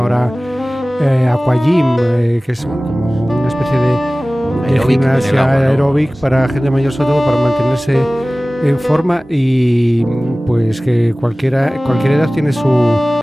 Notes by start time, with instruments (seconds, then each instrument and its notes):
Already playing: grand piano G2 D3 E3 A3 B3, tenor saxophone G3
0.14 tenor saxophone A3
0.35 tenor saxophone B3
0.59 tenor saxophone C4
0.83 tenor saxophone B3
1.07 tenor saxophone C4
1.29 tenor saxophone D4
1.51 tenor saxophone D#4
1.73 tenor saxophone E4
1.98 tenor saxophone B3
2.58 grand piano D2 D3
2.64 grand piano E3 F3
2.69 grand piano C4
3.29 tenor saxophone D4
4.22 tenor saxophone A#3
4.43 grand piano G2 D3
4.48 grand piano F3 A3, tenor saxophone B3
4.54 grand piano B3
5.14 tenor saxophone B3
6.28 grand piano C2 C3
6.33 grand piano F#3
6.37 grand piano D4 E4
7.00 tenor saxophone D4
7.87 grand piano D3 G3 E4 F#4
7.94 tenor saxophone A#3
8.24 tenor saxophone B3
8.84 tenor saxophone B3
9.99 grand piano D3 F3 A3 D4
10.04 grand piano B4
11.62 tenor saxophone C4
11.85 grand piano A#2 F3 G#3 C4
11.90 grand piano D4
12.56 tenor saxophone D4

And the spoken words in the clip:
ahora eh, aquagym, eh, que es bueno como una especie de, de gimnasia aeróbic para gente mayor, sobre todo para mantenerse en forma y pues que cualquiera, cualquier edad tiene su